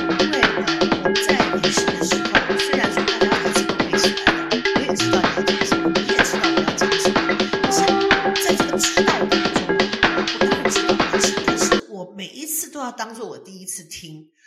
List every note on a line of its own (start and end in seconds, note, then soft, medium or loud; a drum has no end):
0.09 0.16 D1 medium
0.09 snare soft
0.19 0.36 E1 loud
0.19 closed hi-hat loud
0.19 closed hi-hat medium
0.19 shekere loud
0.33 0.37 G4 medium
0.33 closed hi-hat medium
0.33 shekere soft
0.43 kick loud
0.43 snare loud
0.43 clap loud
0.43 closed hi-hat soft
0.43 closed hi-hat medium
0.43 claves medium
0.43 shekere soft
0.57 0.64 E1 medium
0.67 0.72 E4 medium
0.67 closed hi-hat medium
0.67 closed hi-hat loud
0.67 shekere medium
0.81 0.88 E1 medium
0.81 closed hi-hat medium
0.81 shekere medium
0.91 kick loud
0.91 closed hi-hat soft
0.91 closed hi-hat medium
0.91 shekere soft
1.05 1.12 E1 loud
1.05 1.09 G4 medium
1.15 closed hi-hat medium
1.15 closed hi-hat loud
1.15 shekere loud
1.29 1.36 E1 medium
1.29 closed hi-hat medium
1.29 claves medium
1.29 shekere medium
1.39 1.44 E4 medium
1.39 kick loud
1.39 snare loud
1.39 closed hi-hat medium
1.39 closed hi-hat soft
1.39 shekere soft
1.53 1.60 E1 medium
1.63 1.72 E1 medium
1.63 closed hi-hat loud
1.63 open hi-hat medium
1.63 shekere loud
1.77 1.81 G4 medium
1.77 kick medium
1.77 closed hi-hat medium
1.77 percussion blips medium
1.77 shekere medium
1.87 kick loud
1.87 closed hi-hat soft
1.87 closed hi-hat medium
1.87 shekere soft
2.01 2.08 D1 medium
2.11 2.28 E1 loud
2.11 2.16 E4 medium
2.11 closed hi-hat medium
2.11 closed hi-hat loud
2.11 percussion blips medium
2.11 claves medium
2.11 shekere medium
2.25 closed hi-hat medium
2.25 percussion blips loud
2.25 shekere medium
2.35 kick loud
2.35 snare loud
2.35 clap loud
2.35 closed hi-hat soft
2.35 closed hi-hat medium
2.35 shekere soft
2.49 2.56 E1 medium
2.49 2.53 G4 medium
2.49 snare medium
2.59 closed hi-hat medium
2.59 closed hi-hat loud
2.59 shekere loud
2.73 2.80 E1 medium
2.73 closed hi-hat medium
2.73 percussion blips loud
2.73 shekere medium
2.83 2.88 E4 medium
2.83 kick loud
2.83 closed hi-hat medium
2.83 closed hi-hat soft
2.83 shekere soft
2.97 3.04 E1 loud
2.97 snare medium
2.97 percussion blips medium
2.97 claves medium
3.08 closed hi-hat loud
3.08 closed hi-hat medium
3.08 percussion blips medium
3.08 shekere loud
3.21 3.28 E1 medium
3.21 3.25 G4 medium
3.21 closed hi-hat soft
3.21 shekere medium
3.32 kick loud
3.32 snare loud
3.32 closed hi-hat soft
3.32 closed hi-hat medium
3.32 shekere soft
3.45 3.52 E1 medium
3.45 snare medium
3.55 3.64 E1 medium
3.55 3.60 E4 medium
3.55 closed hi-hat medium
3.55 closed hi-hat loud
3.55 percussion blips medium
3.55 shekere medium
3.69 kick medium
3.69 closed hi-hat medium
3.69 percussion blips medium
3.69 shekere medium
3.79 kick loud
3.79 closed hi-hat medium
3.79 closed hi-hat soft
3.79 claves medium
3.79 shekere soft
3.93 4.00 E1 medium
3.93 3.97 G4 medium
3.93 snare soft
4.03 4.12 E1 medium
4.03 closed hi-hat medium
4.03 closed hi-hat loud
4.03 shekere loud
4.17 closed hi-hat medium
4.17 shekere medium
4.27 4.32 E4 medium
4.27 kick loud
4.27 snare loud
4.27 clap loud
4.27 closed hi-hat medium
4.27 closed hi-hat soft
4.27 shekere soft
4.51 4.60 G1 medium
4.51 closed hi-hat medium
4.51 closed hi-hat loud
4.51 shekere medium
4.65 4.69 G4 medium
4.65 closed hi-hat soft
4.65 claves medium
4.65 shekere medium
4.76 kick loud
4.76 closed hi-hat medium
4.76 closed hi-hat soft
4.76 claves medium
4.76 shekere soft
4.89 4.96 E1 loud
4.99 5.04 E4 medium
4.99 closed hi-hat medium
4.99 closed hi-hat loud
4.99 ride medium
4.99 shekere medium
5.13 5.20 E1 medium
5.13 closed hi-hat soft
5.13 shekere soft
5.24 kick loud
5.24 snare loud
5.24 closed hi-hat soft
5.24 closed hi-hat medium
5.24 shekere soft
5.37 5.44 E1 medium
5.37 5.41 G4 medium
5.47 5.56 E1 medium
5.47 closed hi-hat medium
5.47 open hi-hat medium
5.47 ride medium
5.47 shekere medium
5.61 kick medium
5.61 closed hi-hat medium
5.61 percussion blips medium
5.61 claves medium
5.61 shekere medium
5.71 5.76 E4 medium
5.71 kick loud
5.71 closed hi-hat medium
5.71 closed hi-hat soft
5.71 shekere soft
5.85 5.92 D1 medium
5.95 6.12 E1 loud
5.95 closed hi-hat loud
5.95 closed hi-hat medium
5.95 ride medium
5.95 percussion blips medium
5.95 shekere loud
6.08 6.13 G4 medium
6.08 closed hi-hat medium
6.08 percussion blips medium
6.08 shekere medium
6.19 kick loud
6.19 snare loud
6.19 clap loud
6.19 closed hi-hat medium
6.19 closed hi-hat soft
6.19 shekere soft
6.33 6.40 E1 medium
6.33 snare medium
6.44 6.48 E4 medium
6.44 closed hi-hat loud
6.44 closed hi-hat medium
6.44 ride medium
6.44 claves medium
6.44 shekere medium
6.57 6.64 E1 medium
6.57 closed hi-hat medium
6.57 percussion blips medium
6.57 shekere medium
6.68 kick loud
6.68 closed hi-hat soft
6.68 closed hi-hat medium
6.68 shekere soft
6.81 6.88 E1 loud
6.81 6.85 G4 medium
6.81 snare medium
6.81 percussion blips medium
6.92 closed hi-hat medium
6.92 ride medium
6.92 percussion blips medium
6.92 shekere medium
7.04 7.12 E1 loud
7.04 closed hi-hat soft
7.04 closed hi-hat medium
7.04 shekere soft
7.16 7.20 E4 medium
7.16 kick loud
7.16 snare loud
7.16 closed hi-hat soft
7.16 closed hi-hat medium
7.16 shekere soft
7.29 7.36 E1 medium
7.29 snare soft
7.29 claves medium
7.40 7.48 E1 medium
7.40 closed hi-hat medium
7.40 ride medium
7.40 percussion blips medium
7.40 shekere medium
7.53 7.57 G4 medium
7.53 kick medium
7.53 closed hi-hat medium
7.53 percussion blips medium
7.53 shekere soft
7.63 8.31 G4 loud
7.63 kick loud
7.63 closed hi-hat medium
7.63 closed hi-hat soft
7.63 shekere soft
7.77 7.84 D1 medium
7.77 snare soft
7.87 8.04 E1 loud
7.87 7.92 E4 medium
7.87 closed hi-hat medium
7.87 ride medium
7.87 shekere medium
8.00 closed hi-hat medium
8.00 shekere medium
8.11 kick loud
8.11 snare loud
8.11 clap loud
8.11 closed hi-hat medium
8.11 closed hi-hat soft
8.11 claves medium
8.11 shekere soft
8.25 8.32 E1 medium
8.25 8.29 G4 medium
8.36 closed hi-hat medium
8.36 ride medium
8.36 shekere medium
8.49 8.56 E1 medium
8.49 closed hi-hat medium
8.49 shekere medium
8.59 8.64 E4 medium
8.59 kick loud
8.59 closed hi-hat soft
8.59 closed hi-hat medium
8.59 shekere soft
8.73 8.80 E1 loud
8.83 closed hi-hat medium
8.83 ride medium
8.83 shekere medium
8.97 9.04 E1 medium
8.97 9.01 G4 medium
8.97 closed hi-hat medium
8.97 claves medium
8.97 shekere soft
9.07 kick loud
9.07 snare loud
9.07 closed hi-hat medium
9.07 closed hi-hat soft
9.07 shekere soft
9.21 9.28 E1 medium
9.32 9.40 E1 medium
9.32 9.36 E4 medium
9.32 closed hi-hat medium
9.32 open hi-hat medium
9.32 ride medium
9.32 shekere medium
9.45 kick medium
9.45 closed hi-hat medium
9.45 closed hi-hat soft
9.45 percussion blips medium
9.45 shekere medium
9.56 kick loud
9.56 closed hi-hat soft
9.56 closed hi-hat loud
9.56 shekere soft
9.69 9.76 D1 medium
9.69 9.73 G4 medium
9.80 9.96 E1 medium
9.80 closed hi-hat medium
9.80 ride medium
9.80 percussion blips medium
9.80 claves medium
9.80 shekere medium
9.92 closed hi-hat medium
9.92 percussion blips medium
9.92 shekere soft
10.04 10.08 E4 medium
10.04 kick loud
10.04 snare loud
10.04 clap loud
10.04 closed hi-hat soft
10.04 closed hi-hat medium
10.04 shekere soft
10.17 10.24 E1 medium
10.17 snare medium
10.27 closed hi-hat medium
10.27 ride medium
10.27 shekere medium
10.41 10.48 E1 medium
10.41 10.45 G4 medium
10.41 closed hi-hat medium
10.41 percussion blips loud
10.41 shekere soft
10.51 kick loud
10.51 closed hi-hat medium
10.51 closed hi-hat soft
10.51 shekere soft
10.65 10.72 E1 loud
10.65 snare medium
10.65 percussion blips medium
10.65 claves medium
10.75 10.80 E4 medium
10.75 closed hi-hat medium
10.75 ride medium
10.75 percussion blips medium
10.75 shekere medium
10.88 10.96 E1 medium
10.88 closed hi-hat soft
10.88 closed hi-hat medium
10.88 ride medium
10.88 shekere soft
10.99 kick loud
10.99 snare loud
10.99 closed hi-hat soft
10.99 closed hi-hat medium
10.99 shekere soft
11.13 11.20 E1 medium
11.13 11.17 G4 medium
11.13 snare medium
11.24 11.32 E1 loud
11.24 closed hi-hat medium
11.24 ride medium
11.24 percussion blips loud
11.24 shekere medium
11.37 kick medium
11.37 closed hi-hat medium
11.37 percussion blips medium
11.37 shekere soft
11.48 11.52 E4 medium
11.48 kick loud
11.48 closed hi-hat soft
11.48 closed hi-hat loud
11.48 claves medium
11.48 shekere soft
11.60 11.68 E1 medium
11.60 snare soft
11.72 11.80 E1 medium
11.72 cross-stick medium
11.72 closed hi-hat medium
11.72 ride medium
11.72 shekere medium